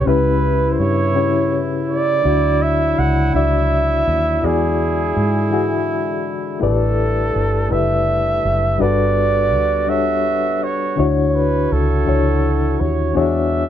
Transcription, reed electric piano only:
0.04 C#3 C#4 E4 G4 B4
1.13 C#3 C#4 E4 G4 C#5
2.22 D3 D4 E4 F#4 D5
3.33 E3 D4 E4 F#4 D5
4.41 E3 E4 F#4 G#4 D5
5.50 E3 E4 F#4 G#4 E5
6.60 A3 E4 G4 B4 D5
7.69 A3 E4 G4 B4 E5
8.78 G3 D4 F#4 A4 B4
9.87 G3 D4 F#4 A4 C#5
10.96 D3 D4 E4 F#4 C#5
12.05 E3 D4 E4 F#4 C#5
13.13 E3 B3 D4 F#4 G#4 C#5

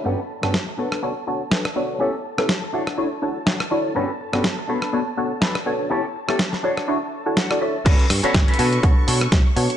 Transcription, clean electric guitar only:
0.04 C#4 F#4 G4 A4 B4
0.29 muted clean electric guitar stroke
0.42 C#4 F#4 G4 A4 B4
0.67 muted clean electric guitar stroke
0.78 D4 A4 B4
1.15 muted clean electric guitar stroke
1.51 D4 A4 B4
1.75 muted clean electric guitar stroke
2.00 C#4 G4 A4
2.24 muted clean electric guitar stroke
2.38 C#4 G4 A4
2.62 muted clean electric guitar stroke
2.73 D4 F#4 C#5
3.11 muted clean electric guitar stroke
3.46 D4 F#4 C#5
3.70 muted clean electric guitar stroke
3.95 C#4 F#4 G4 A4 B4
4.19 muted clean electric guitar stroke
4.33 C#4 F#4 G4 A4 B4
4.57 muted clean electric guitar stroke
4.68 D4 A4 B4
5.06 muted clean electric guitar stroke
5.41 D4 A4 B4
5.65 muted clean electric guitar stroke
5.90 C#4 G4 A4
6.14 muted clean electric guitar stroke
6.28 C#4 G4 A4
6.52 muted clean electric guitar stroke
6.63 D4 F#4 C#5
7.01 muted clean electric guitar stroke
7.36 D4 F#4 C#5 F#5
7.61 E5, muted clean electric guitar stroke
7.85 C#4 F#4 A4 B4
8.23 C#4 F#4 A4 B4
8.47 C#4 F#4 A4 B4
8.58 D4 F#4 A4 B4
9.56 muted clean electric guitar stroke

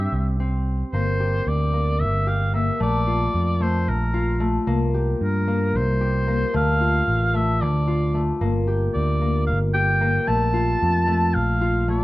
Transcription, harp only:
Already playing: C4 G4
0.40 C4
0.94 A#3
1.20 G4
1.73 A#3
2.27 G4
2.53 A#3
2.80 A3
3.07 F4
3.60 A3
4.14 F4
4.40 A3
4.67 A#3
4.94 G4
5.48 A#3
6.01 G4
6.27 A#3
6.54 A3
6.81 F4
7.34 A3
7.87 F4
8.14 A3
8.41 A#3
8.67 G4
9.21 A#3
9.74 G4
10.01 A#3
10.27 A3
10.53 F4
11.07 A3
11.61 F4
11.88 A3

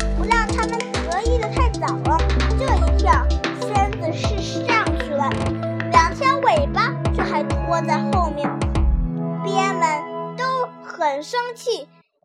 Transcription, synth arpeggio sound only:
0.00 E5
0.18 E4
0.32 E4
0.49 E4
0.63 E4
0.80 B4
0.94 B3
1.12 A4
1.25 E4
1.43 E5
1.57 E4
1.74 E4
1.88 E4
2.05 E4
2.19 B4
2.37 B3
2.50 A4
2.68 E4
2.82 E5
2.99 E4
3.13 E4
3.30 E4
3.44 E4
3.62 B4
3.75 B3
3.93 A4
4.07 E4
4.24 E5
4.38 E4
4.55 E4
4.69 E4
4.87 E4
5.00 B4
5.18 B3
5.32 A4
5.49 E4
5.63 E5
5.80 E4
5.94 E4
6.12 E4
6.25 E4
6.43 B4
6.57 B3
6.74 A#4
6.88 E4
7.05 E5
7.19 E4
7.37 E4
7.50 E4
7.68 E4
7.82 D#4
8.13 G#4
8.30 E4
8.44 G#4
8.62 E4
8.75 E4

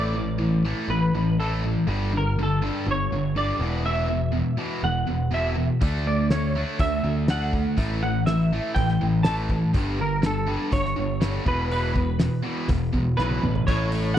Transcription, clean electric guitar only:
Already playing: D5
0.90 B4
1.40 A4
2.17 A#4
2.43 A4
2.91 C#5
3.37 D5
3.86 E5
4.84 F#5
5.34 E5
6.07 D5
6.31 C#5
6.80 E5
7.30 F#5
8.03 F#5
8.26 E5
8.75 G5
9.23 A5
10.01 A#4
10.26 A4
10.73 C#5
11.48 B4
11.72 B4
13.17 B4
13.67 C#5
14.14 F#5

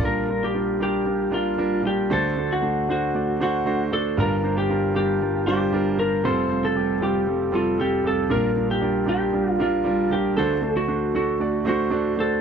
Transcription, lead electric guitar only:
0.05 A#4
0.44 G4
0.83 G4
1.34 F4
1.87 G4
2.13 A4
2.53 F#4
2.91 F#4
3.43 F#4
3.93 A4
4.20 A#4
4.58 G4
4.96 G4
5.47 G4
5.99 A#4
6.25 C5
6.65 A4
7.03 G4
7.55 F4
7.81 G4
8.07 A4
8.32 A#4
8.71 G4
9.09 G4
9.51 F4
9.61 F4
10.12 G4
10.37 A4
10.77 F#4
11.16 F#4
11.69 F#4
12.20 A4

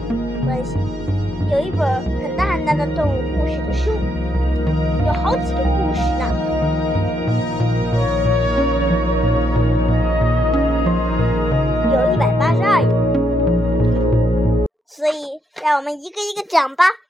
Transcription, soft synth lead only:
2.06 C5
2.71 C#5
3.04 D#5
4.67 D#5
4.99 F5
5.64 G5
5.97 F5
6.30 D#5
7.93 C#5
8.25 C#5
9.88 D#5
10.86 C5
11.19 A#4
11.51 D#5
12.49 C#5
13.80 C5

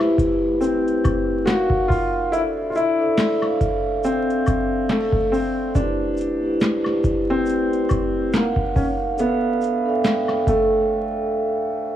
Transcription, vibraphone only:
Already playing: B4 C5
0.00 A3 E4 G4 B4 C5
1.45 D#4 A#4 C#5 F5
1.49 F#5
2.31 D4 A4 C5 E5
2.36 D5
2.98 D4 A4 C5 E5
3.02 D5
3.41 D4 A4 C5 E5
3.46 F5
5.76 A3 E4 G4 B4
5.81 C5
6.42 A3 E4 G4 B4
6.46 D5
6.84 A3 E4 G4 B4
6.89 C5
8.33 D#4 A#4 C#5 F5
8.38 F#5
9.16 D4 A4 D5 E5
9.21 F5
9.85 D4 A4 D5 E5
9.90 G5
10.25 D4 A4 C5 E5
10.30 G5

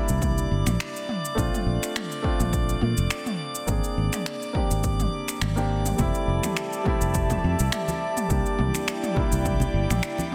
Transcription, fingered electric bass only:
0.10 C2
0.51 G1
0.67 A#1
1.38 A#1
1.66 A#1
2.40 A#1
2.82 A#2
2.98 F1
3.68 G#1
3.97 G#1
4.71 G#1
5.42 G#1
5.99 F1
6.28 F1
7.01 F1
7.44 F2
7.60 C2
8.30 C2
8.59 C2
9.32 C2
9.74 G1
9.90 A#1

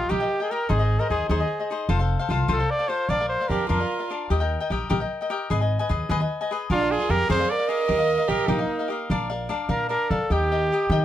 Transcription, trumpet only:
Already playing: F4
0.10 G4
0.43 G#4
0.50 A#4
0.70 G#4
1.00 A#4
1.10 G#4
1.29 G#4
2.52 A4
2.70 D5
2.88 C5
3.09 D5
3.28 C5
3.48 A#4
3.68 A#4
6.72 F4
6.91 G#4
7.10 A#4
7.30 C5
7.50 D5
7.68 D#5
8.29 A#4
8.47 D#4
9.70 A#4
9.89 A#4
10.10 A4
10.32 G4

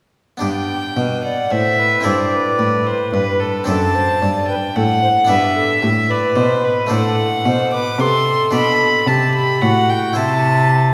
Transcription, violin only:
0.42 G5
1.25 F#5
1.51 E5
2.05 D5
2.86 C5
3.13 B4
3.40 A4
3.68 A5
4.48 G5
4.76 F#5
5.30 E5
6.10 D5
6.36 C5
6.64 B4
6.92 F#5
7.73 D6
8.00 C6
8.54 B5
9.07 A5
9.35 B5
9.61 F#5
9.90 G5
10.16 A5

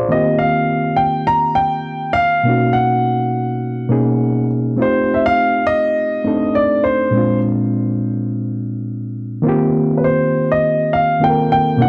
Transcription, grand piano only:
0.12 D#5
0.39 F5
0.96 G5
1.27 A#5
1.55 G5
2.13 F5
2.73 F#5
4.82 C5
5.14 E5
5.26 F5
5.67 D#5
6.55 D5
6.84 C5
9.97 B4
10.04 C5
10.52 D#5
10.93 F5
11.24 G5
11.52 G5
11.82 F#5

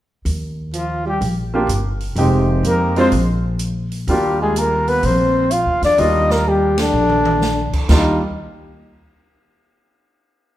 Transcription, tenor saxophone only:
0.74 F3
1.05 G3
2.66 A#3
2.98 C4
4.10 G3
4.41 G#3
4.58 A#3
4.89 B3
5.06 C4
5.52 F4
5.85 D4
6.01 D#4
6.32 A#3
6.47 G3
6.79 D3
7.88 D#4

